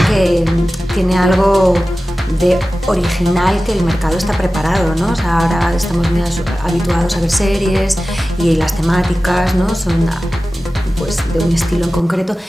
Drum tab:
CC |----------------|----------------|x---------------|----------------|
RD |x---x---x---x---|x---x---x---x---|x---x---x---x---|x---x---x---x---|
HH |xxoxxxoxxxoxxxox|xxoxxxoxxxoxxxox|xxoxxxoxxxoxxxox|xxoxxxoxxxoxxxox|
SH |xxxxxxxxxxxxxxxx|xxxxxxxxxxxxxxxx|xxxxxxxxxxxxxxxx|xxxxxxxxxxxxxxxx|
CP |x---x---x---x---|x---x---x---x---|x---x---x---x---|x---x---x---x---|
SD |-r----r----r----|r----r----r----r|---r----r----r--|--r----r----r---|
BD |o---o---o---o---|o---o---o---o---|o---o---o---o---|o---o---o---o---|

CC |----------------|----------------|----------------|
RD |x---x---x---x---|x---x---x---x---|x---x---x---x---|
HH |xxoxxxoxxxoxxxox|xxoxxxoxxxoxxxox|xxoxxxoxxxoxxxox|
SH |xxxxxxxxxxxxxxxx|xxxxxxxxxxxxxxxx|xxxxxxxxxxxxxxxx|
CP |x---x---x---x---|x---x---x---x---|x---x---x---x---|
SD |-r----r----r----|r----r----r----r|---r----r----r--|
BD |o---o---o---o---|o---o---o---o---|o---o---o---o---|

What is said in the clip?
que tiene algo de original que el mercado está preparado, ¿no? O sea, ahora estamos muy habituados a ver series y las temáticas, ¿no? Son pues de un estilo en concreto.